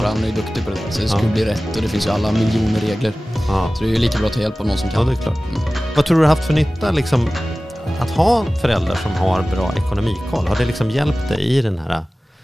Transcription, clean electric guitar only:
0.16 0.33 G#4 medium
0.47 0.64 G#4 medium
0.76 0.88 A#4 medium
0.96 1.68 C#5 medium
1.75 1.93 B4 loud
2.07 2.23 C#5 medium
2.35 2.48 E5 medium
2.56 2.96 F#5 loud
3.35 3.53 B4 loud
3.67 3.83 B4 loud
3.95 4.08 C#5 medium
4.15 4.88 D#5 loud
4.96 5.13 A#4 loud
5.26 5.43 A#4 loud
5.56 5.68 B4 medium
5.75 6.48 D#5 medium
6.55 6.73 G#4 loud
6.87 7.03 G#4 medium
7.15 7.28 A#4 medium
7.36 8.08 C#5 medium
8.16 8.33 B4 loud
8.47 8.64 C#5 medium
8.76 8.88 E5 medium
8.96 9.69 F#5 loud
9.76 9.93 B4 loud
10.07 10.23 B4 loud
10.35 10.48 C#5 medium
10.56 11.28 D#5 medium

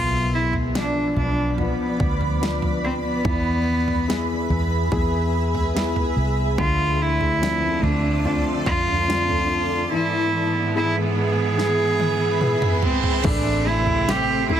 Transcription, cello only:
0.00 0.31 F4 loud
0.35 0.53 E4 medium
0.76 1.14 D4 medium
1.17 1.56 D4 medium
1.59 2.38 B3 medium
2.84 2.93 C4 medium
3.05 4.67 B3 loud
6.60 7.04 F4 medium
7.02 7.86 E4 medium
7.84 8.25 D4 medium
8.26 8.44 D4 medium
8.67 9.88 F4 loud
9.93 10.72 E4 loud
10.76 10.95 E4 loud
11.18 12.80 G#4 loud
12.85 13.28 C4 medium
13.26 13.69 D4 loud
13.67 14.11 E4 loud
14.10 14.51 G4 loud
14.52 14.59 E4 medium

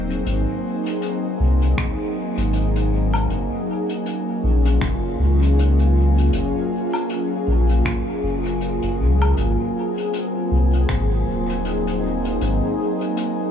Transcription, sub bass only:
0.00 0.23 D#1 medium
0.26 0.45 G#1 medium
1.40 1.74 C2 loud
2.38 3.27 G#1 medium
3.30 3.49 F#1 loud
4.43 4.78 A#1 loud
4.81 5.16 F#1 medium
5.19 6.30 C#2 medium
6.33 6.53 F#1 medium
7.47 7.82 A#1 loud
8.23 8.79 F#1 medium
8.83 9.01 F#1 medium
8.99 9.34 C#2 medium
9.37 9.57 G#1 loud
10.51 10.85 C2 loud
10.89 11.23 G#1 medium
11.27 12.38 D#1 medium
12.41 12.60 G#1 loud

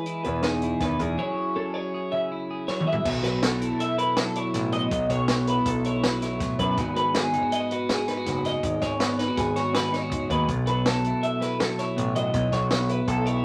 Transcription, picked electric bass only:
0.26 0.73 E2 medium
0.80 0.97 E2 medium
1.00 1.15 E2 medium
3.05 3.69 B1 medium
4.54 4.86 A1 medium
4.92 5.08 B1 medium
5.10 5.58 B1 medium
5.66 6.40 B1 medium
6.40 6.56 A1 medium
6.59 6.75 F#2 medium
6.78 7.41 G#1 medium
8.27 8.58 F#1 medium
8.63 8.79 G#1 medium
8.82 9.29 G#1 medium
9.38 10.12 G#1 medium
10.12 10.27 F#1 medium
10.30 10.46 D#2 medium
10.48 11.11 B1 medium
11.98 12.29 A1 medium
12.34 12.49 B1 medium
12.52 12.99 B1 medium
13.08 13.44 B1 loud

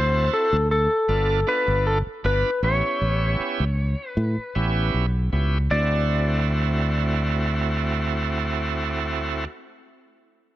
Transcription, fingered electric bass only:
0.00 0.28 D2 medium
0.53 0.87 D2 medium
1.09 1.43 G1 loud
1.68 2.02 G1 medium
2.07 muted fingered electric bass stroke soft
2.25 2.43 G1 loud
2.63 2.81 A1 medium
3.02 3.35 A1 medium
3.40 muted fingered electric bass stroke soft
3.60 3.94 C#2 medium
4.17 4.35 A2 loud
4.38 muted fingered electric bass stroke soft
4.56 4.90 A1 medium
4.94 5.29 B1 medium
5.33 5.67 C#2 medium
5.71 9.45 D2 medium

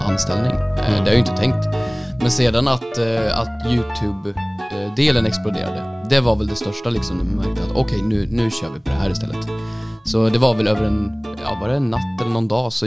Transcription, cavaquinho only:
0.00 0.11 F#4 medium
0.00 0.12 A4 medium
0.00 0.12 C#5 medium
0.30 0.54 F#4 medium
0.30 0.54 A4 medium
0.30 0.55 C#5 medium
0.77 0.85 D#4 medium
0.77 0.86 F#4 medium
0.77 0.86 B4 medium
0.90 1.04 D#4 medium
0.90 1.04 F#4 medium
0.90 1.05 G#4 medium
1.13 1.21 D#4 medium
1.13 1.21 F#4 medium
1.13 1.21 B4 medium
1.25 1.54 D#4 medium
1.25 1.55 F#4 medium
1.25 1.55 B4 medium
1.72 2.02 D#4 medium
1.72 2.02 F#4 medium
1.72 2.02 A4 medium
2.20 2.44 D#4 medium
2.20 2.45 F#4 medium
2.20 2.45 G#4 medium
2.68 2.76 F4 medium
2.68 2.76 A4 medium
2.68 2.76 D5 medium
2.81 3.02 F4 medium
2.81 3.03 A4 medium
2.81 3.03 D5 medium
3.16 3.45 F4 medium
3.16 3.45 A4 medium
3.16 3.46 C#5 medium
3.64 3.71 F4 medium
3.64 3.72 A4 medium
3.64 3.72 D5 medium
3.76 4.26 F4 medium
3.76 4.26 A4 medium
3.76 4.26 D5 medium
4.58 4.66 F#4 medium
4.58 4.66 A4 medium
4.58 4.66 C#5 medium
4.71 4.92 F#4 medium
4.71 4.93 A4 medium
4.71 4.93 C#5 medium
5.06 5.35 F#4 medium
5.06 5.35 A4 medium
5.06 5.36 C#5 medium
5.54 5.61 F#4 medium
5.54 5.62 A4 medium
5.54 5.62 C#5 medium
5.66 6.16 F#4 medium
5.66 6.16 A4 medium
5.66 6.17 C#5 medium
6.48 6.56 E4 medium
6.48 6.56 G#4 medium
6.48 6.57 C#5 medium
6.61 6.82 E4 medium
6.61 6.83 G#4 medium
6.61 6.83 C#5 medium
6.96 7.20 E4 medium
6.96 7.20 G#4 medium
6.96 7.20 C#5 medium
7.43 7.51 E4 medium
7.43 7.51 A4 medium
7.43 7.51 C#5 medium
7.55 8.06 E4 medium
7.55 8.06 A4 medium
7.55 8.06 B4 medium
8.38 8.46 E4 medium
8.38 8.46 G#4 medium
8.38 8.47 B4 medium
8.51 8.72 E4 medium
8.51 8.73 G#4 medium
8.51 8.73 C#5 medium
8.86 9.10 E4 medium
8.86 9.10 G#4 medium
8.86 9.10 B4 medium
8.86 9.08 F#5 medium
9.11 9.55 E5 medium
9.33 9.41 E4 medium
9.33 9.41 A4 medium
9.33 9.41 C#5 medium
9.47 9.97 E4 medium
9.47 9.97 A4 medium
9.47 9.81 C#5 medium
9.58 9.80 E5 medium
9.82 10.04 C#5 medium
10.29 10.37 F4 medium
10.29 10.37 A4 medium
10.29 10.37 D5 medium
10.41 10.63 F4 medium
10.41 10.63 A4 medium
10.41 10.63 D5 medium
10.76 11.05 F4 medium
10.76 11.05 A4 medium
10.76 11.06 D5 medium
11.24 11.31 F4 medium
11.24 11.32 A4 soft
11.24 11.32 D5 medium
11.37 11.87 F4 medium
11.37 11.87 A4 medium
11.37 11.87 D5 medium
12.18 12.26 F#4 medium
12.18 12.26 A4 medium
12.18 12.26 C#5 medium
12.30 12.37 F#4 medium
12.30 12.37 A4 medium
12.30 12.37 E5 medium

